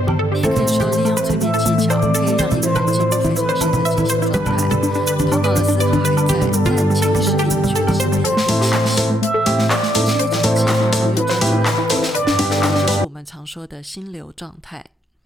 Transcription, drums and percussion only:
0.08 high conga, high woodblock
0.43 high conga, shaker
0.56 low conga, high woodblock, shaker
0.68 shaker
0.80 high conga, low conga, shaker
0.92 shaker
1.05 high woodblock, shaker
1.17 shaker
1.29 high conga, shaker
1.41 high woodblock, shaker
1.54 shaker
1.66 high conga, shaker
1.79 shaker
1.90 high woodblock, shaker
2.02 high conga, shaker
2.15 shaker
2.27 high woodblock, shaker
2.39 high conga, shaker
2.51 low conga, shaker
2.63 shaker
2.75 high conga, low conga, high woodblock, shaker
2.87 shaker
3.00 shaker
3.11 high woodblock, shaker
3.24 high conga, shaker
3.36 shaker
3.49 shaker
3.61 high conga, high woodblock, shaker
3.73 low conga, shaker
3.85 shaker
3.97 high conga, high woodblock, shaker
4.09 shaker
4.22 shaker
4.34 high conga, shaker
4.46 low conga, high woodblock, shaker
4.59 shaker
4.70 high conga, low conga, shaker
4.82 high woodblock, shaker
4.95 shaker
5.07 shaker
5.19 high conga, shaker
5.32 high woodblock, shaker
5.44 shaker
5.56 high conga, shaker
5.68 high woodblock, shaker
5.80 shaker
5.93 high conga, shaker
6.05 shaker
6.17 high woodblock, shaker
6.29 high conga, shaker
6.41 low conga, shaker
6.53 high woodblock, shaker
6.65 high conga, low conga, shaker
6.77 shaker
6.91 shaker
7.02 high woodblock, shaker
7.15 high conga, shaker
7.26 shaker
7.39 high woodblock, shaker
7.51 high conga, shaker
7.64 low conga, shaker
7.75 shaker
7.87 high conga, high woodblock, shaker
8.00 shaker
8.13 shaker
8.25 closed hi-hat
8.37 snare
8.48 closed hi-hat, open hi-hat
8.62 snare
8.73 snare, clap, closed hi-hat
8.85 snare
8.97 closed hi-hat, open hi-hat
9.23 closed hi-hat
9.46 closed hi-hat, open hi-hat
9.59 snare
9.70 snare, clap, closed hi-hat
9.83 snare
9.95 closed hi-hat, open hi-hat
10.08 snare
10.19 closed hi-hat
10.33 snare
10.43 closed hi-hat, open hi-hat
10.68 snare, clap, closed hi-hat
10.93 closed hi-hat, open hi-hat
11.17 closed hi-hat
11.30 snare
11.41 closed hi-hat, open hi-hat
11.65 snare, clap, closed hi-hat
11.90 snare, closed hi-hat, open hi-hat
12.03 snare
12.15 closed hi-hat
12.27 snare
12.39 closed hi-hat, open hi-hat
12.51 snare
12.63 snare, clap, closed hi-hat
12.75 snare
12.88 closed hi-hat, open hi-hat

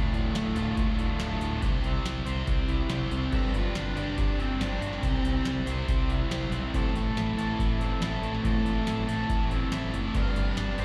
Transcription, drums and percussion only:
0.14 open hi-hat
0.35 snare, open hi-hat
0.56 open hi-hat
0.77 kick, open hi-hat
0.99 open hi-hat
1.20 snare, open hi-hat
1.41 open hi-hat
1.62 kick, open hi-hat
1.84 open hi-hat
2.05 snare, open hi-hat
2.26 open hi-hat
2.47 kick, open hi-hat
2.69 open hi-hat
2.89 snare, open hi-hat
3.12 open hi-hat
3.33 kick, open hi-hat
3.54 open hi-hat
3.75 snare, open hi-hat
3.97 open hi-hat
4.18 kick, open hi-hat
4.40 open hi-hat
4.61 snare, open hi-hat
4.82 open hi-hat
4.93 snare
5.03 kick, open hi-hat
5.25 open hi-hat
5.45 snare, open hi-hat
5.67 open hi-hat
5.88 kick, open hi-hat
6.10 open hi-hat
6.31 snare, open hi-hat
6.52 open hi-hat
6.74 kick, open hi-hat
6.96 open hi-hat
7.17 snare, open hi-hat
7.39 open hi-hat
7.59 kick, open hi-hat
7.81 open hi-hat
8.02 snare, open hi-hat
8.23 open hi-hat
8.35 snare
8.45 kick, open hi-hat
8.66 open hi-hat
8.87 snare, open hi-hat
9.09 open hi-hat
9.30 kick, open hi-hat
9.51 open hi-hat
9.72 snare, open hi-hat
9.94 open hi-hat
10.15 kick, open hi-hat
10.36 open hi-hat
10.57 snare, open hi-hat
10.78 open hi-hat

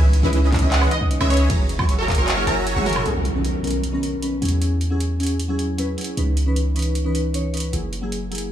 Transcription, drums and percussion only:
0.13 closed hi-hat
0.33 closed hi-hat
0.52 kick, clap, closed hi-hat
0.56 closed hi-hat
0.59 closed hi-hat
0.72 clap, closed hi-hat
0.82 high woodblock
0.91 closed hi-hat
1.01 kick
1.11 closed hi-hat
1.21 high woodblock
1.30 closed hi-hat, open hi-hat
1.37 closed hi-hat
1.50 kick, closed hi-hat, ride
1.69 closed hi-hat
1.79 kick, high woodblock
1.89 closed hi-hat
2.08 kick, clap, closed hi-hat
2.12 closed hi-hat
2.15 closed hi-hat
2.28 clap, closed hi-hat
2.47 closed hi-hat
2.67 closed hi-hat
2.76 high tom
2.86 closed hi-hat, open hi-hat, mid tom
2.93 closed hi-hat, mid tom, high woodblock
3.06 closed hi-hat
3.25 closed hi-hat
3.45 closed hi-hat
3.64 closed hi-hat
3.67 closed hi-hat
3.71 closed hi-hat
3.84 closed hi-hat
4.03 closed hi-hat
4.22 closed hi-hat
4.42 closed hi-hat
4.45 closed hi-hat
4.49 closed hi-hat
4.62 closed hi-hat
4.81 closed hi-hat
5.00 closed hi-hat
5.20 closed hi-hat
5.23 closed hi-hat
5.26 closed hi-hat
5.40 closed hi-hat
5.59 closed hi-hat
5.78 closed hi-hat
5.98 closed hi-hat
6.01 closed hi-hat
6.04 closed hi-hat
6.17 closed hi-hat
6.37 closed hi-hat
6.56 closed hi-hat
6.76 closed hi-hat
6.79 closed hi-hat
6.82 closed hi-hat
6.95 closed hi-hat
7.15 closed hi-hat
7.34 closed hi-hat
7.54 closed hi-hat
7.57 closed hi-hat
7.60 closed hi-hat
7.73 closed hi-hat
7.93 closed hi-hat
8.12 closed hi-hat
8.32 closed hi-hat
8.35 closed hi-hat
8.38 closed hi-hat

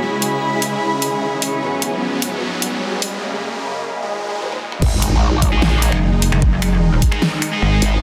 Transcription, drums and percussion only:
0.22 closed hi-hat
0.62 closed hi-hat
1.02 closed hi-hat
1.42 open hi-hat
1.82 closed hi-hat
2.22 closed hi-hat
2.62 closed hi-hat
3.02 open hi-hat
4.42 high tom
4.52 high tom
4.72 mid tom
4.82 kick, crash
5.02 closed hi-hat
5.42 kick, closed hi-hat
5.62 snare
5.82 closed hi-hat
5.92 finger snap
6.22 open hi-hat
6.32 finger snap
6.42 kick
6.62 finger snap, closed hi-hat
7.02 kick, closed hi-hat
7.12 finger snap
7.22 snare
7.42 finger snap, closed hi-hat
7.82 open hi-hat

